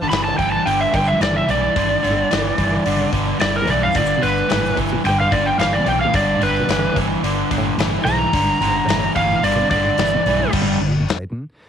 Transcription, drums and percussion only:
0.12 snare loud
0.12 open hi-hat medium
0.39 kick medium
0.39 open hi-hat soft
0.67 open hi-hat medium
0.94 kick medium
0.94 open hi-hat medium
1.21 snare loud
1.21 open hi-hat medium
1.49 open hi-hat medium
1.76 kick loud
1.76 open hi-hat medium
2.04 open hi-hat medium
2.31 snare loud
2.31 open hi-hat medium
2.58 kick medium
2.58 open hi-hat medium
2.86 open hi-hat medium
3.13 kick loud
3.13 open hi-hat medium
3.40 snare loud
3.40 open hi-hat medium
3.67 open hi-hat medium
3.95 kick loud
3.95 open hi-hat medium
4.23 open hi-hat medium
4.50 snare loud
4.50 open hi-hat medium
4.77 kick medium
4.77 open hi-hat medium
5.05 open hi-hat medium
5.32 kick medium
5.32 open hi-hat medium
5.60 snare loud
5.60 open hi-hat medium
5.86 open hi-hat medium
6.14 kick loud
6.14 open hi-hat medium
6.42 open hi-hat medium
6.69 snare loud
6.69 open hi-hat medium
6.96 kick medium
6.96 open hi-hat medium
7.24 open hi-hat medium
7.51 kick medium
7.51 open hi-hat medium
7.79 snare loud
7.79 open hi-hat medium
8.07 open hi-hat medium
8.33 kick loud
8.33 open hi-hat medium
8.62 open hi-hat medium
8.89 snare loud
8.89 open hi-hat medium
9.16 kick medium
9.16 open hi-hat medium
9.44 open hi-hat medium
9.71 kick medium
9.71 open hi-hat medium
9.98 snare loud
9.98 open hi-hat medium
10.26 open hi-hat medium
10.53 kick loud
10.53 crash loud
10.53 crash medium
11.09 snare loud
11.09 crash medium

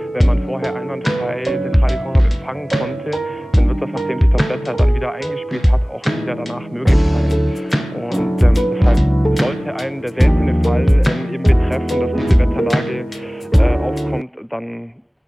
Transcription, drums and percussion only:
0.20 kick loud
0.20 closed hi-hat medium
0.64 closed hi-hat soft
1.05 finger snap medium
1.05 snare loud
1.05 closed hi-hat medium
1.45 closed hi-hat medium
1.74 kick medium
1.89 closed hi-hat medium
2.15 kick medium
2.15 snare soft
2.31 closed hi-hat medium
2.70 finger snap medium
2.70 snare medium
2.70 closed hi-hat medium
3.13 closed hi-hat medium
3.54 kick medium
3.54 closed hi-hat medium
3.97 closed hi-hat soft
4.21 kick medium
4.38 finger snap medium
4.38 snare loud
4.38 closed hi-hat medium
4.65 closed hi-hat soft
4.78 kick medium
4.78 closed hi-hat medium
5.22 closed hi-hat medium
5.51 snare soft
5.64 kick medium
5.64 closed hi-hat medium
6.04 finger snap medium
6.04 snare medium
6.04 closed hi-hat medium
6.46 closed hi-hat medium
6.87 kick loud
6.87 closed hi-hat medium
6.87 crash medium
6.87 shaker medium
7.30 closed hi-hat soft
7.30 shaker soft
7.56 shaker medium
7.70 finger snap medium
7.70 snare loud
7.70 closed hi-hat medium
7.70 shaker medium
8.12 closed hi-hat medium
8.12 shaker medium
8.39 kick loud
8.39 shaker medium
8.55 closed hi-hat medium
8.55 shaker medium
8.82 kick medium
8.82 snare soft
8.95 closed hi-hat medium
8.95 shaker medium
9.37 finger snap medium
9.37 snare loud
9.37 closed hi-hat medium
9.37 shaker medium
9.79 closed hi-hat medium
9.79 shaker soft
10.07 shaker medium
10.20 kick loud
10.20 closed hi-hat medium
10.20 shaker medium
10.63 closed hi-hat medium
10.63 shaker medium
10.88 kick loud
10.88 shaker medium
11.03 finger snap medium
11.03 snare loud
11.03 closed hi-hat medium
11.03 shaker medium
11.45 kick loud
11.45 closed hi-hat medium
11.45 shaker medium
11.72 shaker medium
11.89 closed hi-hat medium
11.89 shaker medium
12.18 snare soft
12.28 kick medium
12.28 closed hi-hat medium
12.28 shaker medium
12.70 finger snap medium
12.70 snare loud
12.70 closed hi-hat medium
12.70 shaker medium
13.12 closed hi-hat medium
13.12 shaker soft
13.41 shaker soft
13.54 kick loud
13.54 closed hi-hat medium
13.54 shaker medium
13.96 closed hi-hat soft
13.96 shaker medium

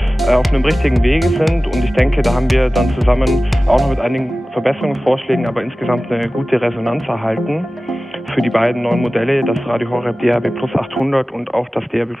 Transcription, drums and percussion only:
0.08 low conga medium
0.19 open hi-hat medium
0.45 finger snap medium
0.45 kick loud
0.45 low woodblock soft
0.70 open hi-hat medium
0.84 low conga medium
0.96 kick loud
1.22 open hi-hat medium
1.36 low conga loud
1.36 low woodblock soft
1.47 finger snap medium
1.47 kick loud
1.73 open hi-hat medium
1.99 kick loud
2.13 low conga medium
2.24 open hi-hat medium
2.24 low woodblock soft
2.50 finger snap medium
2.50 kick loud
2.76 open hi-hat medium
2.90 low conga medium
3.01 kick loud
3.15 low woodblock soft
3.27 open hi-hat medium
3.53 finger snap medium
3.53 kick loud
3.78 open hi-hat medium
4.18 low conga medium
4.18 low woodblock soft
4.95 low conga medium
5.07 low woodblock soft
5.46 low conga medium
5.97 low woodblock soft
6.23 low conga medium
6.86 low woodblock soft
7.00 low conga medium
7.77 low woodblock soft
8.28 low conga medium
8.65 low woodblock soft
9.05 low conga medium
9.56 low conga medium
9.56 low woodblock soft
10.33 low conga medium
10.45 low woodblock soft

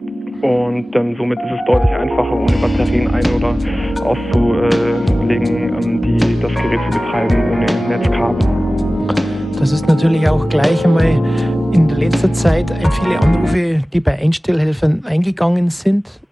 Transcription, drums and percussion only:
2.48 kick loud
2.48 crash medium
2.48 maracas medium
2.85 maracas medium
3.22 finger snap medium
3.22 snare loud
3.22 maracas medium
3.60 maracas soft
3.96 high woodblock medium
3.96 maracas medium
4.33 kick medium
4.33 maracas soft
4.71 finger snap medium
4.71 snare loud
4.71 maracas medium
5.07 kick loud
5.07 maracas soft
5.45 maracas medium
5.82 maracas medium
6.19 finger snap medium
6.19 snare loud
6.19 maracas medium
6.56 maracas soft
6.92 high woodblock medium
6.92 maracas medium
7.30 kick medium
7.30 maracas soft
7.68 finger snap medium
7.68 snare loud
7.68 maracas medium
8.04 kick medium
8.04 maracas medium
8.41 kick loud
8.41 maracas medium
8.78 maracas medium
9.15 finger snap medium
9.15 snare loud
9.15 maracas medium
9.53 maracas soft
9.89 high woodblock medium
9.89 maracas medium
10.26 kick medium
10.26 maracas soft
10.64 finger snap loud
10.64 snare loud
10.64 maracas medium
11.00 kick loud
11.00 maracas medium
11.37 maracas medium
11.74 maracas medium
12.11 finger snap medium
12.11 snare loud
12.11 maracas medium
12.48 kick medium
12.48 maracas soft
12.84 kick medium
12.84 high woodblock medium
12.84 maracas medium
13.22 kick loud
13.22 maracas soft

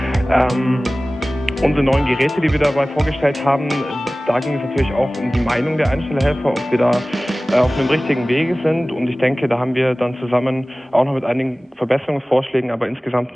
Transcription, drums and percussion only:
0.14 kick medium
0.14 closed hi-hat soft
0.50 closed hi-hat medium
0.85 cross-stick medium
0.85 closed hi-hat soft
1.22 cross-stick medium
1.22 closed hi-hat medium
1.57 closed hi-hat soft
1.93 kick loud
1.93 closed hi-hat medium
2.29 closed hi-hat soft
2.48 kick medium
2.48 cross-stick medium
2.64 cross-stick medium
2.64 closed hi-hat medium
3.00 kick medium
3.00 cross-stick medium
3.00 closed hi-hat soft
3.35 closed hi-hat medium
3.70 cross-stick medium
3.70 closed hi-hat soft
4.07 cross-stick medium
4.07 closed hi-hat medium
4.42 closed hi-hat soft
4.78 kick medium
4.78 closed hi-hat medium
5.15 closed hi-hat soft
5.34 kick medium
5.34 cross-stick medium
5.50 cross-stick medium
5.50 closed hi-hat medium
5.85 kick medium
5.85 closed hi-hat soft
6.20 kick medium
6.20 closed hi-hat medium
6.56 cross-stick medium
6.56 closed hi-hat soft
6.93 snare soft
6.93 closed hi-hat medium
7.13 snare medium
7.28 snare medium
7.28 closed hi-hat soft
7.49 snare medium
7.63 kick medium
7.63 crash medium

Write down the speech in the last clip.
Ähm, unsere neuen Geräte, die wir dabei vorgestellt haben, da ging es natürlich auch um die Meinung der Einstellhelfer, ob wir da äh, auf einem richtigen Wege sind. Und ich denke, da haben wir dann zusammen auch noch mit einigen Verbesserungsvorschlägen, aber insgesamt